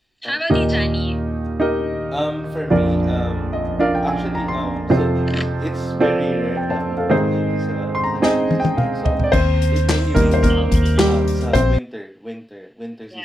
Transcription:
0.50 2.67 D#2 soft
0.50 2.67 A#2 soft
0.50 1.40 D#4 medium
0.50 1.40 G4 medium
0.50 1.41 A#4 soft
0.50 1.41 D#5 medium
1.60 2.50 D#4 medium
1.60 2.50 G4 medium
1.60 2.51 A#4 medium
1.60 2.51 D#5 medium
2.70 4.88 A#1 soft
2.70 4.88 F2 soft
2.70 3.61 D4 medium
2.70 3.61 F4 medium
2.70 3.61 A#4 soft
2.70 3.61 D5 medium
3.53 3.79 D#5 medium
3.79 4.70 D4 medium
3.79 4.71 F4 medium
3.79 4.71 A#4 medium
3.79 4.71 D5 medium
3.79 3.94 F5 medium
3.95 4.08 G5 soft
4.09 4.34 G#5 medium
4.35 4.48 A#5 medium
4.48 4.88 C6 medium
4.90 7.08 F2 soft
4.90 7.07 C3 medium
4.90 5.81 C4 medium
4.90 5.81 F4 medium
4.90 4.98 G#4 soft
4.90 5.81 C5 medium
4.97 5.84 A4 medium
6.00 6.91 C4 medium
6.00 6.91 F4 medium
6.00 6.57 A4 medium
6.00 6.57 D5 medium
6.57 6.70 G5 soft
6.70 6.97 C5 soft
6.70 6.97 A5 medium
6.97 7.24 A4 soft
6.97 7.24 F5 soft
7.10 9.28 G#2 soft
7.10 9.28 D#3 medium
7.10 8.01 C4 medium
7.10 8.01 D#4 medium
7.10 8.02 G#4 medium
7.10 8.02 C5 medium
7.95 8.03 C6 medium
8.04 8.21 A#5 medium
8.22 9.12 C4 medium
8.22 9.13 D#4 medium
8.22 9.13 G#4 medium
8.22 9.03 D#5 medium
8.22 8.57 G#5 medium
8.22 snare soft
8.51 high tom soft
8.60 8.77 G5 medium
8.65 high tom medium
8.77 9.03 F5 medium
8.77 mid tom medium
9.05 9.31 D#5 medium
9.05 floor tom medium
9.19 floor tom medium
9.24 9.32 D5 medium
9.32 10.12 D#2 medium
9.32 10.12 C4 medium
9.32 10.18 C5 medium
9.32 kick medium
9.32 crash medium
9.62 closed hi-hat medium
9.76 closed hi-hat soft
9.89 snare medium
9.89 clap medium
10.03 closed hi-hat soft
10.14 10.67 D#2 medium
10.14 10.52 G3 medium
10.14 10.35 A#3 medium
10.14 10.52 D#4 medium
10.14 10.36 A#4 medium
10.14 kick medium
10.14 closed hi-hat medium
10.31 10.42 C5 medium
10.31 closed hi-hat soft
10.43 10.95 A#3 medium
10.43 11.00 A#4 medium
10.43 kick medium
10.43 closed hi-hat medium
10.71 11.50 D#2 medium
10.71 kick medium
10.71 closed hi-hat medium
10.85 closed hi-hat soft
10.98 11.37 G3 medium
10.98 11.37 G4 medium
10.98 snare loud
10.98 clap medium
11.14 closed hi-hat soft
11.28 closed hi-hat medium
11.41 closed hi-hat soft
11.53 11.79 A#1 medium
11.53 11.79 C4 medium
11.53 11.79 C5 medium
11.53 kick medium
11.53 closed hi-hat medium

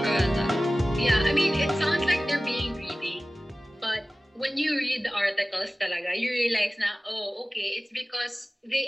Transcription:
0.00 0.19 C#3 medium
0.00 1.06 F3 medium
0.00 0.19 G#3 medium
0.00 1.05 G#3 medium
0.00 1.07 G#3 medium
0.00 0.20 A#3 medium
0.00 1.05 C#4 medium
0.00 1.11 C#4 medium
0.00 0.20 F4 medium
0.00 1.10 G4 medium
0.00 0.17 G#4 medium
0.00 0.20 A#4 medium
0.00 1.07 F5 medium
0.00 1.07 A#5 medium
0.00 1.07 C#6 medium
0.04 closed hi-hat soft
0.19 0.42 A#1 medium
0.19 0.46 C#3 medium
0.19 0.46 G#3 medium
0.19 0.46 A#3 medium
0.19 0.47 F4 medium
0.19 0.51 G4 medium
0.19 kick medium
0.19 closed hi-hat medium
0.34 closed hi-hat soft
0.49 0.76 C#3 medium
0.49 0.76 G#3 medium
0.49 0.76 A#3 medium
0.49 0.77 F4 medium
0.49 1.11 F4 medium
0.49 cross-stick loud
0.49 closed hi-hat medium
0.64 closed hi-hat soft
0.79 1.02 A#1 medium
0.79 1.06 C#3 medium
0.79 1.06 G#3 medium
0.79 1.06 A#3 medium
0.79 1.07 G#4 loud
0.79 kick medium
0.79 closed hi-hat medium
0.95 closed hi-hat soft
1.08 1.32 D#2 medium
1.08 1.36 D#3 medium
1.08 1.36 G3 medium
1.08 3.46 G3 medium
1.08 1.36 A#3 medium
1.08 3.46 D#4 medium
1.08 1.36 G4 loud
1.08 3.47 G4 medium
1.08 2.34 G4 medium
1.08 3.46 A#4 medium
1.08 3.47 D#5 medium
1.08 3.47 A#5 medium
1.08 3.47 D#6 medium
1.08 kick loud
1.08 closed hi-hat medium
1.25 closed hi-hat soft
1.39 1.66 D#3 medium
1.39 1.66 G3 medium
1.39 1.67 A#3 medium
1.39 1.67 A#4 medium
1.39 closed hi-hat medium
1.54 1.66 D#2 medium
1.54 closed hi-hat medium
1.69 1.92 G2 medium
1.69 1.96 D#3 medium
1.69 1.96 G3 medium
1.69 1.96 A#3 medium
1.69 1.97 G4 medium
1.69 cross-stick loud
1.69 closed hi-hat medium
1.84 closed hi-hat soft
1.99 2.22 D#2 medium
1.99 2.26 D#3 medium
1.99 2.26 G3 medium
1.99 2.26 A#3 medium
1.99 2.26 C4 medium
1.99 closed hi-hat medium
2.14 closed hi-hat soft
2.29 2.56 D#3 medium
2.29 2.56 G3 medium
2.29 2.56 A#3 medium
2.29 2.57 C#4 medium
2.29 2.58 A#4 medium
2.29 closed hi-hat medium
2.44 closed hi-hat soft
2.58 2.82 D#2 medium
2.58 2.86 D#3 medium
2.58 2.86 G3 medium
2.58 2.86 A#3 medium
2.58 2.87 G4 medium
2.58 2.69 G4 medium
2.58 kick medium
2.58 closed hi-hat medium
2.74 closed hi-hat soft
2.88 3.16 D#3 medium
2.88 3.01 D#3 medium
2.88 3.16 G3 medium
2.88 3.16 A#3 medium
2.88 3.51 F4 medium
2.88 3.16 G4 medium
2.88 cross-stick loud
2.88 closed hi-hat medium
3.05 closed hi-hat soft
3.19 3.31 D#2 medium
3.19 3.46 D#3 medium
3.19 3.46 G3 medium
3.19 3.46 A#3 medium
3.19 3.47 G4 medium
3.19 closed hi-hat medium
3.35 3.46 G#1 medium
3.35 closed hi-hat soft
3.49 3.72 C#2 medium
3.49 3.76 C#3 medium
3.49 3.76 G#3 medium
3.49 5.87 G#3 medium
3.49 5.85 G#3 medium
3.49 3.76 C4 medium
3.49 5.85 F4 medium
3.49 3.77 F4 medium
3.49 3.96 G4 medium
3.49 5.86 C5 medium
3.49 5.87 F5 medium
3.49 5.87 C6 medium
3.49 kick loud
3.49 closed hi-hat medium
3.65 closed hi-hat soft
3.79 4.06 C#3 medium
3.79 4.06 G#3 medium
3.79 4.06 C4 medium
3.79 4.07 F4 medium
3.79 closed hi-hat medium
3.95 4.06 C#2 medium
3.95 4.10 F4 medium
3.95 kick medium
3.95 closed hi-hat soft
4.09 4.32 C#2 medium
4.09 4.36 C#3 medium
4.09 4.36 G#3 medium
4.09 4.37 C4 medium
4.09 4.57 G4 medium
4.09 4.37 G4 medium
4.09 cross-stick loud
4.09 closed hi-hat medium
4.25 closed hi-hat soft
4.39 4.62 C2 medium
4.39 4.66 C#3 medium
4.39 4.66 G#3 medium
4.39 4.67 C4 medium
4.39 4.67 F4 medium
4.39 closed hi-hat medium
4.55 4.71 F4 medium
4.55 closed hi-hat soft
4.69 4.96 C#3 medium
4.69 4.96 G#3 medium
4.69 4.97 C4 medium
4.69 4.97 F4 medium
4.69 5.56 F4 medium
4.69 closed hi-hat medium
4.84 closed hi-hat soft
4.99 5.22 C#2 medium
4.99 5.26 C#3 medium
4.99 5.26 G#3 medium
4.99 5.27 C4 medium
4.99 5.27 D#4 medium
4.99 kick medium
4.99 closed hi-hat medium
5.15 closed hi-hat soft
5.29 5.56 C#3 medium
5.29 5.56 G#3 medium
5.29 5.56 C4 medium
5.29 5.57 F4 medium
5.29 cross-stick medium
5.29 closed hi-hat medium
5.44 closed hi-hat soft
5.59 5.82 G#1 medium
5.59 5.86 C#3 medium
5.59 5.86 G#3 medium
5.59 5.86 C4 medium
5.59 5.87 F4 loud
5.59 kick medium
5.59 closed hi-hat medium
5.75 closed hi-hat soft

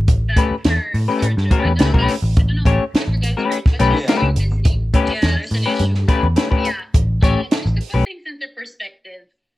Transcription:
0.08 0.33 A1 loud
0.08 kick loud
0.08 closed hi-hat medium
0.36 0.54 A3 medium
0.36 0.54 C#4 medium
0.36 0.54 G4 medium
0.36 0.55 B4 medium
0.36 kick medium
0.36 closed hi-hat medium
0.51 muted picked electric bass stroke soft
0.65 0.77 E2 loud
0.65 snare loud
0.65 closed hi-hat medium
0.94 1.06 A2 loud
0.94 open hi-hat soft
1.08 1.26 A3 medium
1.08 1.26 C#4 medium
1.08 1.26 G4 medium
1.08 1.25 B4 medium
1.22 1.35 A2 loud
1.22 closed hi-hat medium
1.37 1.49 G2 medium
1.37 snare soft
1.51 1.71 A3 medium
1.51 1.71 C#4 medium
1.51 1.71 G4 medium
1.51 1.72 B4 medium
1.51 kick medium
1.51 closed hi-hat medium
1.65 1.77 E2 medium
1.79 1.92 C#2 medium
1.79 1.93 A3 medium
1.79 1.93 C#4 medium
1.79 1.93 G4 medium
1.79 1.93 B4 medium
1.79 snare loud
1.79 closed hi-hat medium
1.94 2.06 B1 medium
1.94 2.15 A3 medium
1.94 2.15 C#4 medium
1.94 2.14 G4 medium
1.94 2.14 B4 medium
1.94 kick medium
2.08 snare soft
2.08 open hi-hat medium
2.22 2.35 A1 medium
2.37 2.61 A1 loud
2.37 kick loud
2.37 closed hi-hat medium
2.65 2.78 A1 loud
2.65 2.83 A3 medium
2.65 2.83 C#4 medium
2.65 2.83 G4 medium
2.65 2.83 C#5 loud
2.65 kick medium
2.65 closed hi-hat medium
2.94 muted picked electric bass stroke soft
2.94 snare loud
2.94 closed hi-hat medium
3.08 3.32 A1 medium
3.23 closed hi-hat medium
3.37 3.58 A3 medium
3.37 3.57 C#4 medium
3.37 3.57 G4 medium
3.37 3.57 B4 medium
3.52 closed hi-hat medium
3.66 muted picked electric bass stroke soft
3.66 kick medium
3.66 snare soft
3.79 3.92 B1 medium
3.79 3.97 A3 medium
3.79 3.97 C#4 medium
3.79 3.97 G4 medium
3.79 3.98 B4 medium
3.79 closed hi-hat medium
4.08 4.28 A3 medium
4.08 4.28 C#4 medium
4.08 4.29 G4 medium
4.08 4.29 B4 loud
4.08 snare loud
4.08 closed hi-hat medium
4.22 4.35 C#2 medium
4.36 4.51 G1 loud
4.36 closed hi-hat medium
4.51 4.66 G#1 loud
4.65 4.90 A1 loud
4.65 kick loud
4.65 closed hi-hat medium
4.94 5.11 A3 medium
4.94 5.12 C#4 medium
4.94 5.12 G4 medium
4.94 5.12 B4 loud
4.94 kick medium
4.94 closed hi-hat medium
5.08 muted picked electric bass stroke soft
5.22 5.35 E2 loud
5.22 snare medium
5.22 closed hi-hat medium
5.51 5.63 A2 medium
5.51 open hi-hat soft
5.66 5.83 A3 medium
5.66 5.83 C#4 medium
5.66 5.83 G4 medium
5.66 5.83 B4 medium
5.79 6.04 G2 medium
5.79 closed hi-hat medium
5.95 snare soft
6.08 6.25 A3 medium
6.08 6.26 C#4 medium
6.08 6.26 G4 medium
6.08 6.26 B4 loud
6.08 kick medium
6.08 closed hi-hat medium
6.23 6.35 E2 medium
6.36 6.50 A3 medium
6.36 6.50 C#4 medium
6.36 6.50 G4 medium
6.36 6.49 B4 medium
6.36 snare loud
6.36 closed hi-hat medium
6.51 6.69 A3 medium
6.51 6.69 C#4 medium
6.51 6.68 G4 medium
6.51 6.68 B4 medium
6.51 kick medium
6.65 closed hi-hat medium
6.94 7.19 A1 medium
6.94 kick loud
6.94 closed hi-hat loud
7.22 7.35 A1 loud
7.22 7.40 A3 medium
7.22 7.40 C#4 medium
7.22 7.40 G4 medium
7.22 7.40 C#5 loud
7.22 kick loud
7.22 closed hi-hat medium
7.51 snare loud
7.51 closed hi-hat medium
7.66 7.78 A1 medium
7.81 open hi-hat soft
7.94 8.05 B1 medium
7.94 8.05 A3 medium
7.94 8.05 C#4 medium
7.94 8.05 G4 medium
7.94 8.05 B4 medium

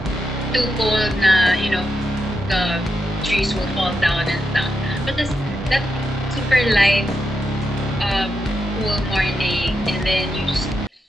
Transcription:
0.06 1.07 C1 medium
0.06 1.11 C2 medium
0.06 1.11 G2 loud
0.06 1.11 C3 loud
0.06 kick loud
0.06 crash medium
0.41 crash medium
0.76 crash medium
1.11 2.30 C#1 loud
1.11 2.33 C#2 medium
1.11 2.33 G#2 medium
1.11 2.34 C#3 medium
1.11 kick loud
1.11 crash medium
1.46 snare loud
1.46 crash medium
1.82 crash soft
2.00 snare soft
2.17 crash medium
2.34 2.51 C1 medium
2.34 2.50 C2 medium
2.34 2.51 G2 medium
2.50 2.84 A#1 medium
2.50 2.85 A#2 medium
2.50 2.85 F3 medium
2.50 2.85 A#3 medium
2.50 kick loud
2.50 crash medium
2.85 3.19 G#1 loud
2.85 3.20 G#2 medium
2.85 3.20 D#3 medium
2.85 3.20 G#3 loud
2.85 kick loud
2.85 crash medium
3.21 3.39 G1 medium
3.21 3.37 G2 medium
3.21 3.38 D3 loud
3.21 crash medium
3.38 3.56 C#1 medium
3.38 3.55 C#2 medium
3.38 3.55 G#2 medium
3.38 kick loud
3.55 3.89 C1 loud
3.55 3.90 C2 medium
3.55 3.90 G2 medium
3.55 3.91 C3 loud
3.55 kick loud
3.55 crash medium
3.91 4.08 C1 medium
3.91 4.08 C2 medium
3.91 4.09 G2 medium
3.91 crash medium
4.08 4.93 C#1 medium
4.08 4.95 C#2 medium
4.08 4.96 G#2 medium
4.08 4.96 C#3 medium
4.08 kick medium
4.26 snare loud
4.26 crash medium
4.62 crash medium
4.95 5.29 C1 medium
4.95 5.24 C2 medium
4.95 5.25 G2 medium
4.95 crash medium
5.30 5.48 F#1 loud
5.30 5.47 F#2 medium
5.30 5.48 C#3 loud
5.30 kick loud
5.30 crash medium
5.48 5.66 C1 medium
5.48 5.64 C2 medium
5.48 5.64 G2 medium
5.65 6.68 C1 medium
5.65 6.70 C2 medium
5.65 6.70 G2 medium
5.65 6.70 C3 loud
5.65 kick loud
5.65 crash medium
6.03 crash medium
6.37 crash medium
6.71 7.90 C#1 loud
6.71 7.92 C#2 medium
6.71 7.93 G#2 medium
6.71 7.93 C#3 loud
6.71 kick loud
6.71 crash medium
7.08 snare loud
7.08 crash medium
7.42 crash medium
7.61 snare soft
7.77 crash medium
7.93 8.11 C1 medium
7.93 8.11 C2 medium
7.93 8.11 G2 medium
8.11 8.44 A#1 medium
8.11 8.44 A#2 medium
8.11 8.45 F3 medium
8.11 8.46 A#3 medium
8.11 kick loud
8.11 crash medium
8.45 8.79 G#1 medium
8.45 8.79 G#2 medium
8.45 8.80 D#3 medium
8.45 8.80 G#3 loud
8.45 kick loud
8.45 crash medium
8.81 8.97 G1 medium
8.81 8.98 G2 loud
8.81 8.98 D3 loud
8.81 crash medium
8.98 9.15 C#1 medium
8.98 9.15 C#2 medium
8.98 9.16 G#2 loud
8.98 kick loud
9.15 9.48 C1 medium
9.15 9.50 C2 medium
9.15 9.50 G2 medium
9.15 9.50 C3 medium
9.15 kick loud
9.15 crash medium
9.50 9.67 C1 medium
9.50 9.69 C2 medium
9.50 9.69 G2 medium
9.50 crash medium
9.67 9.84 C#1 medium
9.67 9.85 C#2 medium
9.67 9.85 G#2 medium
9.67 kick loud
9.85 10.02 C#1 medium
9.85 10.02 C#2 loud
9.85 10.03 G#2 loud
9.85 snare loud
9.85 crash medium
10.03 10.35 D#1 medium
10.03 10.37 D#2 medium
10.03 10.37 A#2 medium
10.03 10.37 D#3 medium
10.03 kick loud
10.20 crash medium
10.37 10.53 F#1 medium
10.37 10.55 F#2 loud
10.37 10.55 C#3 medium
10.54 10.71 C1 medium
10.54 10.72 C2 loud
10.54 10.72 G2 loud
10.54 kick medium
10.54 crash medium
10.72 10.87 C#1 medium
10.72 10.87 C#2 medium
10.72 10.87 G#2 medium
10.72 kick loud

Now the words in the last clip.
too cold. Na you know, the trees will fall down and stuff. But this that super light, um, cool morning, and then you just